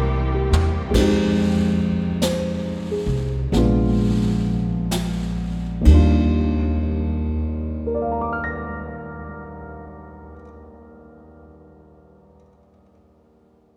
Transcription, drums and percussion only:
0.53 mid tom medium
0.94 brush sweep soft
0.94 kick medium
0.94 snare soft
0.94 ride medium
2.22 brush sweep soft
2.22 snare soft
2.22 hi-hat pedal soft
3.53 brush sweep soft
3.53 snare soft
4.91 brush sweep soft
4.91 snare soft
4.91 hi-hat pedal soft
5.85 kick soft
5.85 ride soft

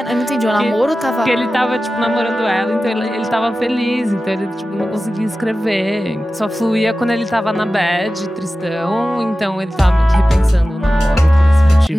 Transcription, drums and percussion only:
9.79 kick loud
9.79 closed hi-hat medium
10.14 low woodblock medium
10.31 kick loud
10.31 closed hi-hat medium
10.48 closed hi-hat medium
11.00 closed hi-hat medium
11.17 cross-stick loud
11.17 closed hi-hat medium
11.69 closed hi-hat medium

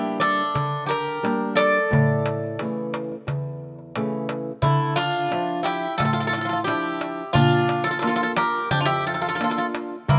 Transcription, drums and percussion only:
0.21 darbuka tek medium
0.38 darbuka tek soft
0.55 darbuka tek medium
0.55 darbuka dum medium
0.91 darbuka tek medium
1.08 darbuka tek soft
1.25 darbuka tek medium
1.59 darbuka tek medium
1.93 darbuka dum medium
2.09 darbuka tek soft
2.26 darbuka tek medium
2.42 darbuka tek soft
2.59 darbuka tek medium
2.77 darbuka tek soft
2.94 darbuka tek medium
3.12 darbuka tek soft
3.28 darbuka tek medium
3.28 darbuka dum medium
3.79 darbuka tek soft
3.95 darbuka tek medium
4.13 darbuka tek soft
4.29 darbuka tek medium
4.63 darbuka dum medium
4.97 darbuka tek medium
5.32 darbuka tek medium
5.66 darbuka tek medium
6.00 darbuka tek medium
6.00 darbuka dum medium
6.16 darbuka tek soft
6.33 darbuka tek medium
6.51 darbuka tek soft
6.68 darbuka tek medium
6.85 darbuka tek soft
7.01 darbuka tek medium
7.35 darbuka dum medium
7.69 darbuka tek medium
8.03 darbuka tek medium
8.36 darbuka tek medium
8.71 darbuka tek medium
8.71 darbuka dum medium
8.89 darbuka tek soft
9.23 darbuka tek soft
9.41 darbuka tek medium
9.58 darbuka tek soft
9.74 darbuka tek medium
10.09 darbuka dum loud

